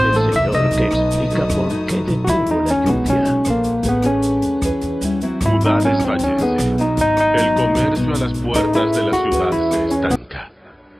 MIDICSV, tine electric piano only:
0, 0, Header, 1, 2, 480
1, 0, Start_track
1, 0, Tempo, 391389
1, 884, Time_signature, 4, 2, 24, 8
1, 12455, End_track
2, 0, Start_track
2, 0, Title_t, "Tine electric piano"
2, 0, Program_c, 0, 4
2, 0, Note_on_c, 0, 72, 97
2, 193, Note_off_c, 0, 72, 0
2, 200, Note_on_c, 0, 69, 81
2, 429, Note_off_c, 0, 69, 0
2, 440, Note_on_c, 0, 76, 90
2, 540, Note_off_c, 0, 76, 0
2, 669, Note_on_c, 0, 75, 89
2, 2286, Note_off_c, 0, 75, 0
2, 2753, Note_on_c, 0, 66, 72
2, 2807, Note_off_c, 0, 66, 0
2, 2814, Note_on_c, 0, 64, 98
2, 3055, Note_off_c, 0, 64, 0
2, 3079, Note_on_c, 0, 63, 81
2, 3307, Note_off_c, 0, 63, 0
2, 3317, Note_on_c, 0, 61, 90
2, 3546, Note_off_c, 0, 61, 0
2, 3549, Note_on_c, 0, 59, 70
2, 3782, Note_off_c, 0, 59, 0
2, 3800, Note_on_c, 0, 61, 83
2, 4275, Note_off_c, 0, 61, 0
2, 4295, Note_on_c, 0, 58, 76
2, 4762, Note_off_c, 0, 58, 0
2, 4763, Note_on_c, 0, 59, 82
2, 4967, Note_off_c, 0, 59, 0
2, 4982, Note_on_c, 0, 61, 81
2, 6364, Note_off_c, 0, 61, 0
2, 6692, Note_on_c, 0, 64, 92
2, 6892, Note_off_c, 0, 64, 0
2, 6940, Note_on_c, 0, 63, 81
2, 7137, Note_off_c, 0, 63, 0
2, 7173, Note_on_c, 0, 61, 86
2, 7395, Note_off_c, 0, 61, 0
2, 7416, Note_on_c, 0, 60, 74
2, 7636, Note_off_c, 0, 60, 0
2, 7651, Note_on_c, 0, 61, 77
2, 7873, Note_off_c, 0, 61, 0
2, 7880, Note_on_c, 0, 59, 76
2, 8351, Note_on_c, 0, 63, 76
2, 8356, Note_off_c, 0, 59, 0
2, 8584, Note_off_c, 0, 63, 0
2, 8600, Note_on_c, 0, 63, 86
2, 8822, Note_off_c, 0, 63, 0
2, 8837, Note_on_c, 0, 63, 78
2, 9732, Note_off_c, 0, 63, 0
2, 10495, Note_on_c, 0, 63, 84
2, 10733, Note_on_c, 0, 64, 91
2, 10737, Note_off_c, 0, 63, 0
2, 11196, Note_on_c, 0, 66, 86
2, 11223, Note_off_c, 0, 64, 0
2, 11647, Note_off_c, 0, 66, 0
2, 11678, Note_on_c, 0, 64, 88
2, 12156, Note_on_c, 0, 61, 72
2, 12176, Note_off_c, 0, 64, 0
2, 12400, Note_on_c, 0, 59, 88
2, 12408, Note_off_c, 0, 61, 0
2, 12455, Note_off_c, 0, 59, 0
2, 12455, End_track
0, 0, End_of_file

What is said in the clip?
del Señor que explica por qué detuvo la lluvia. Judá desfallece. El comercio a las puertas de la ciudad se estanca.